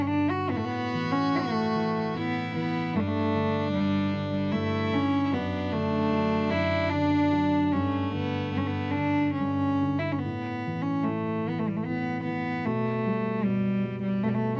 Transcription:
Already playing: G2 D3
0.01 C#4
0.07 D3 D4
0.30 F#4
0.50 A2 B3 F#4
0.57 A3
0.65 B3
0.94 E3
1.12 C#4
1.34 A2 A3
1.75 E3
2.14 A2 B3 E4
2.56 E3 B3
2.93 G2 A3 D4
3.00 G3
3.08 A3
3.35 D3
3.73 G2 G3
4.13 D3
4.33 G3
4.51 G2 A3 E4
4.92 D3 C#4
5.24 E4
5.32 F#2 B3 D4
5.72 D3 A3
6.13 F#3
6.50 F#2 E4
6.89 D3 D4
7.33 F#3
7.72 G2 A3 C#4
8.02 C#4
8.11 D3 B3
8.53 G2 B3
8.58 C#4
8.67 B3
8.92 D4
8.96 D3
9.35 C#4
9.40 G2
9.82 D3
9.99 E4
10.12 C#4
10.19 B3
10.24 A2
10.67 E3
10.82 C#4
11.04 A2 A3
11.48 E3 B3
11.59 A3
11.68 G3
11.77 A3
11.85 A2 B3
12.25 E3 B3
12.65 B2 A3
13.06 G3
13.44 B2 G3
13.85 G3
14.03 G3
14.23 B2 A3
14.29 G3
14.35 A3

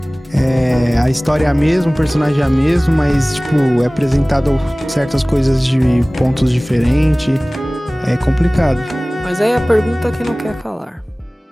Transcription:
Already playing: F#2 D#3 G#3 C#4 F#4 B4
0.04 cajon slap
0.25 cajon slap
0.35 E2 D#3 G#3 C#4 F#4, cajon bass
0.40 B4
0.57 E3, cajon bass
0.69 D#3 G#3 C#4 F#4
0.73 C#2 E4 F#4 B4, cajon slap
0.94 C#2
1.07 cajon slap
1.28 D2, cajon slap
1.37 C#2 D#3 G#3 C#4 D4 F#4, cajon bass, shaker
1.42 D#4 B4
1.61 shaker
1.74 shaker
1.95 B1, cajon bass, shaker
2.06 E4, finger snap, cajon slap, shaker
2.10 F#4 G#4 B4
2.29 shaker
2.41 C#2, cajon bass, shaker
2.61 cajon slap, shaker
2.76 C#2 F#4, cajon bass, shaker
2.97 shaker
3.08 G#1 D#3 G#3 C#4 F#4, cajon bass
3.13 G#4
3.31 shaker
3.42 E4 F#4, finger snap, cajon slap, shaker
3.47 B4
3.65 shaker
3.78 E4, cajon slap, shaker
3.99 cajon slap, shaker
4.11 F#1 E3 G#3 C#4 F#4, cajon bass, shaker
4.15 B4
4.33 shaker
4.46 shaker
4.67 cajon bass, shaker
4.78 E4, finger snap, cajon slap, shaker
4.83 F#4 B4
5.01 muted upright bass stroke, shaker
5.13 F#1, cajon bass, shaker
5.32 shaker
5.47 cajon slap, shaker
5.68 cajon slap, shaker
5.80 C#2 E3 G#3 C#4 F#4, cajon bass
5.84 C#5
6.02 F#2, cajon bass, shaker
6.14 C2 E3 A3 D4 G4, finger snap, cajon slap, shaker
6.19 C5
6.37 A#1, cajon bass, shaker
6.50 cajon slap, shaker
6.71 C2, cajon slap, shaker
6.83 B1 D#3 G#3 C#4 F#4, cajon bass, shaker
6.88 D#4 B4
7.06 shaker
7.19 cajon slap, shaker
7.40 A1, cajon bass, shaker
7.52 C#4 D#4 G#4 A4, finger snap, cajon slap, shaker
7.74 shaker
7.86 B1 F#4, cajon bass, shaker
8.06 shaker
8.20 B1, cajon bass, shaker
8.42 cajon slap, shaker
8.53 F#1 D#3 G#3 C#4 F#4, cajon bass
8.57 B4
8.76 shaker
8.88 C#4, finger snap, cajon slap, shaker
8.92 D#4 A4
9.11 shaker
9.23 cajon slap, shaker
9.45 cajon slap, shaker
9.55 E2 D#3 G#3 C#4 F#4, cajon bass, shaker
9.60 B4
9.79 shaker
9.92 shaker
10.13 cajon bass, shaker
10.24 C#4 D#4 G#4, finger snap, cajon slap, shaker
10.47 muted upright bass stroke, cajon slap, shaker

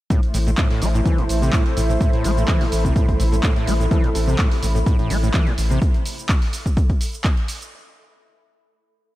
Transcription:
0.10 A2 A3 E4 A4 C5, kick, closed hi-hat, shaker
0.23 E5, closed hi-hat
0.34 A1 A2, open hi-hat, shaker
0.47 A2, closed hi-hat, shaker
0.58 A2 B5, kick, clap, closed hi-hat, shaker
0.71 A2, open hi-hat
0.82 A1 A3, open hi-hat, shaker
0.94 A2, closed hi-hat, shaker
1.05 E3, kick, closed hi-hat, shaker
1.18 A1 A2, closed hi-hat
1.29 A1, open hi-hat, shaker
1.42 C3, closed hi-hat, shaker
1.53 A2, kick, clap, closed hi-hat, shaker
1.66 closed hi-hat
1.77 A1 A2, open hi-hat, shaker
1.90 A2, closed hi-hat, shaker
2.01 A2, kick, closed hi-hat, shaker
2.13 A2, closed hi-hat
2.24 A1 A3, open hi-hat, shaker
2.37 A2, closed hi-hat, shaker
2.48 E3, kick, clap, closed hi-hat, shaker
2.61 A2, open hi-hat
2.72 A1, open hi-hat, shaker
2.85 C3, kick, closed hi-hat, shaker
2.96 A2, kick, closed hi-hat, shaker
3.09 A1, kick, closed hi-hat
3.20 A1 A2, open hi-hat, shaker
3.32 A2, closed hi-hat, shaker
3.43 A2, kick, clap, closed hi-hat, shaker
3.56 A2, closed hi-hat
3.67 A1 A3, open hi-hat, shaker
3.80 A2, closed hi-hat, shaker
3.91 E3 C4 E4 A4, kick, closed hi-hat, shaker
4.04 A2, closed hi-hat
4.15 A1 C4 E4 A4, open hi-hat, shaker
4.28 C3, closed hi-hat, shaker
4.38 A2, kick, clap, closed hi-hat, shaker
4.51 open hi-hat
4.62 A1 A2, open hi-hat, shaker
4.75 A2, closed hi-hat, shaker
4.86 A2, kick, closed hi-hat, shaker
4.99 A1 A2, closed hi-hat
5.10 A1 A3, open hi-hat, shaker
5.23 A2, closed hi-hat, shaker
5.34 E3, kick, clap, closed hi-hat, shaker
5.47 A2, closed hi-hat
5.58 A1, open hi-hat, shaker
5.70 C3, closed hi-hat, shaker
5.82 kick, closed hi-hat, shaker
5.94 closed hi-hat
6.05 open hi-hat, shaker
6.18 closed hi-hat, shaker
6.29 kick, clap, closed hi-hat, shaker
6.42 open hi-hat
6.53 open hi-hat, shaker
6.66 kick, closed hi-hat, shaker
6.77 kick, closed hi-hat, shaker
6.90 kick, closed hi-hat
7.01 open hi-hat, shaker
7.13 closed hi-hat, shaker
7.24 kick, clap, closed hi-hat, shaker
7.37 closed hi-hat
7.48 open hi-hat, shaker
7.61 closed hi-hat, shaker

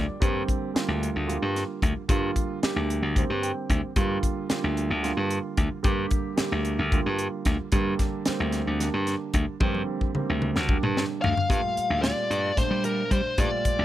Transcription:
Already playing: D3 G3 A#3 F4 D5
0.09 muted slap bass stroke
0.20 G2 D3 G3 A#3 C4, kick, closed hi-hat
0.48 kick, closed hi-hat
0.73 D3 G3 A#3 F4, muted slap bass stroke, snare, closed hi-hat
0.88 D2
1.03 closed hi-hat
1.16 D2
1.26 D3 G3 A#3 F4, closed hi-hat
1.42 G2
1.56 snare, closed hi-hat
1.82 D2, kick, closed hi-hat
1.97 muted slap bass stroke
2.08 G2 D3 G3 A#3 F4, kick, closed hi-hat
2.36 kick, closed hi-hat
2.62 D3 G3 A#3 G4, muted slap bass stroke, snare, closed hi-hat
2.76 D2
2.90 closed hi-hat
3.02 D2
3.16 D3 G3 A#3 C4, kick, closed hi-hat
3.30 G2
3.43 G5, closed hi-hat
3.70 D2, kick, closed hi-hat
3.83 muted slap bass stroke
3.96 G2 D3 G3 A#3 F4, kick, closed hi-hat
4.23 kick, closed hi-hat
4.49 D3 G3 A#3 F4, muted slap bass stroke, snare, closed hi-hat
4.64 D2
4.77 closed hi-hat
4.90 D2
5.03 D3 G3 A#3 F4, snare, closed hi-hat
5.17 G2
5.31 closed hi-hat
5.57 D2, kick, closed hi-hat
5.71 muted slap bass stroke
5.83 G2 D3 G3 A#3 G4, kick, closed hi-hat
6.11 kick, closed hi-hat
6.36 D3 G3 A#3 G4, muted slap bass stroke, snare, closed hi-hat
6.52 D2
6.65 closed hi-hat
6.79 D2
6.92 D3 G3 A#3 F4, kick, closed hi-hat
7.06 G2
7.19 closed hi-hat
7.45 D2, kick, snare, closed hi-hat
7.60 muted slap bass stroke
7.72 G2 D3 G3 A#3 D4, kick, closed hi-hat
7.99 kick, snare, closed hi-hat
8.25 D3 G3 A#3 C4, muted slap bass stroke, snare, closed hi-hat
8.40 D2
8.52 snare, closed hi-hat
8.67 D2
8.79 D3 G3 A#3 D4, snare, closed hi-hat
8.94 G2
9.07 snare, closed hi-hat
9.33 D2, kick, closed hi-hat
9.48 muted slap bass stroke
9.60 G2 D3 G3 A#3 C4, kick, high tom
9.75 high tom
10.01 kick
10.15 D3 G3 A#3 C4, muted slap bass stroke, mid tom
10.30 D2
10.42 mid tom
10.56 D2, snare
10.68 D3 G3 A#3 D4, kick
10.83 G2, mid tom
10.97 snare
11.22 D2 F5, floor tom
11.37 muted slap bass stroke, floor tom
11.48 G2 A#2 G3 A3 F4, kick, closed hi-hat
11.77 muted slap bass stroke, closed hi-hat
11.90 D2
12.02 A#2 G3 A3 F4 D5, snare, closed hi-hat
12.30 G2, closed hi-hat
12.56 A#2 G3 A3 D4 C5, kick, snare, closed hi-hat
12.71 G3
12.84 A#4, closed hi-hat
13.11 G3 C5, kick, closed hi-hat
13.25 muted slap bass stroke
13.38 G2 A#2 G3 A3 F4 D5, kick, closed hi-hat
13.65 muted slap bass stroke, kick, closed hi-hat
13.79 D2

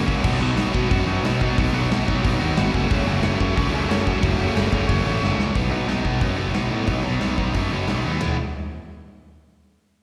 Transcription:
0.05 C#2 F#2 C#3 F#3 A#3 C#4 F#4, kick
0.22 B1 B2 F#3 B3 D#4 F#4, kick, crash
0.40 B1 B2 F#3 B3 D#4 F#4
0.56 B1 B2 F#3 B3 D#4 F#4, snare, open hi-hat
0.73 B2 F#3 B3 D#4 F#4, kick
0.89 F#2 B2 F#3 B3 D#4 F#4, kick, open hi-hat
1.06 F#2 B2 F#3 B3 D#4 F#4
1.23 B2 F#3 B3 D#4 F#4, snare, open hi-hat
1.40 B2 F#3 B3 D#4 F#4, kick
1.57 B1 B2 F#3 B3 D#4 F#4, kick, open hi-hat
1.73 B1 B2 F#3 B3 D#4 F#4
1.91 B1 B2 F#3 B3 D#4 F#4, snare, open hi-hat
2.07 B1 B2 F#3 B3 D#4 F#4, kick
2.23 B1 B2 F#3 B3 D#4 F#4, kick, open hi-hat
2.39 D#2 B2 F#3 B3 D#4 F#4
2.56 G#1 B2 F#3 B3 D#4 F#4, snare, open hi-hat
2.73 F#1 F#2 C#3 F#3 A3 C#4 F#4, kick
2.90 F#1 F#2 C#3 F#3 A3 C#4 F#4, kick, open hi-hat
3.06 F#1 F#2 C#3 F#3 A3 C#4 F#4
3.23 F#1 F#2 C#3 F#3 A3 C#4 F#4, snare, open hi-hat
3.40 F#2 C#3 F#3 A3 C#4 F#4, kick
3.56 C#2 F#2 C#3 F#3 A3 C#4 F#4, kick, open hi-hat
3.73 C#2 F#2 C#3 F#3 A3 C#4 F#4
3.89 F#2 C#3 F#3 A3 C#4 F#4, snare, open hi-hat
4.05 F#2 C#3 F#3 A3 C#4 F#4, kick
4.21 F#1 F#2 C#3 F#3 A3 C#4 F#4, kick, open hi-hat
4.37 F#1 F#2 C#3 F#3 A3 C#4 F#4
4.55 F#1 F#2 C#3 F#3 A3 C#4 F#4, snare, open hi-hat
4.71 F#1 F#2 C#3 F#3 A3 C#4 F#4, kick
4.88 F#1 F#2 C#3 F#3 A3 C#4 F#4, kick, open hi-hat
5.05 A1 F#2 C#3 F#3 A3 C#4 F#4
5.21 F#1 F#2 C#3 F#3 A3 C#4 F#4, snare
5.38 C#2 F#2 C#3 F#3 A3 C#4 F#4, snare
5.55 B1 B2 F#3 B3 D#4, kick, open hi-hat
5.70 B1 B2 F#3 B3 D#4
5.87 B1 B2 F#3 B3 D#4, snare, open hi-hat
6.03 B1 B2 F#3 B3 D#4, kick
6.20 F#2 B2 F#3 B3 D#4, kick, open hi-hat
6.37 F#1 B2 F#3 B3 D#4
6.54 B1 B2 F#3 B3 D#4, snare, open hi-hat
6.70 A2 B2 F#3 B3 D#4
6.87 B1 B2 F#3 B3 D#4, kick, open hi-hat
7.03 B1 B2 F#3 B3 D#4
7.20 B1 B2 F#3 B3 D#4, snare, open hi-hat
7.37 B1 B2 F#3 B3 D#4, kick
7.54 F#2 B2 F#3 B3 D#4, kick, open hi-hat
7.71 F#1 B2 F#3 B3 D#4
7.87 B1 B2 F#3 B3 D#4, snare, open hi-hat
8.04 D#2 B2 F#3 B3 D#4
8.20 E1 E3 G#3 B3 E4, snare, floor tom, ride bell

